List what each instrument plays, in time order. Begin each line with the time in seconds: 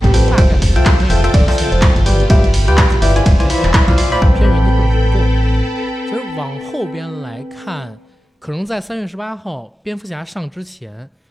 Already playing: fm electric piano A2 C4 A4 B4 G5, string machine A4 G5 B5
0.04 fm bass A1, grand piano G4, kick, closed hi-hat
0.14 fm electric piano F3 C4 A4 B4 G5, grand piano G4, open hi-hat
0.28 grand piano C5, closed hi-hat
0.38 fm bass F1, fm electric piano F3 F4 A4 E5 G5, string machine F4 E6 G6 A6, kick, closed hi-hat, ride
0.62 kick, open hi-hat
0.76 fm bass C2, fm electric piano F3 F4 A4 E5 G5, closed hi-hat
0.85 kick, clap, closed hi-hat, ride
1.00 closed hi-hat
1.10 fm bass F1, fm electric piano F3 F4 A4 E5 G5, open hi-hat
1.24 fm electric piano F3 F4 A4 E5 G5, closed hi-hat
1.34 fm bass F1, grand piano D5, kick, closed hi-hat, ride
1.48 fm electric piano F3 F4 A4 E5 G5, clap, closed hi-hat
1.58 open hi-hat
1.72 fm bass F1, grand piano C5, closed hi-hat
1.82 kick, clap, closed hi-hat, ride
1.96 fm bass G1, closed hi-hat
2.06 fm electric piano G3 F4 B4 D5 G5, string machine G4 B5, open hi-hat
2.20 closed hi-hat
2.30 fm bass G1, fm electric piano G3 F4 B4 D5 G5, grand piano E5, kick, closed hi-hat, ride
2.44 closed hi-hat
2.54 open hi-hat
2.68 fm bass D2, fm electric piano G3 F4 B4 D5 G5, closed hi-hat
2.77 kick, clap, closed hi-hat, ride
2.92 closed hi-hat
3.02 fm bass G1, fm electric piano E3 F4 B4 D5 G5, grand piano E5, open hi-hat
3.16 fm electric piano E3 F4 C5 D5 G#5, closed hi-hat
3.26 fm bass E1, string machine D5 E5 G#5, kick, closed hi-hat, ride
3.40 fm electric piano E3 F4 C5 D5 G#5, closed hi-hat
3.50 fm electric piano E3 F4 C5 D5 B5, open hi-hat
3.64 fm bass E1, clap, closed hi-hat
3.74 fm electric piano E3 F4 C5 D5 B5, kick, clap, closed hi-hat, ride
3.88 fm bass B1, fm electric piano E3 F4 C5 D5 F5, kick, closed hi-hat
3.98 fm electric piano F4 C5 D5 C6, open hi-hat
4.12 fm electric piano F4 C5 D5 B5, closed hi-hat
4.22 fm bass A1, fm electric piano C4 A4 B4 G5, string machine A4 G5 B5, kick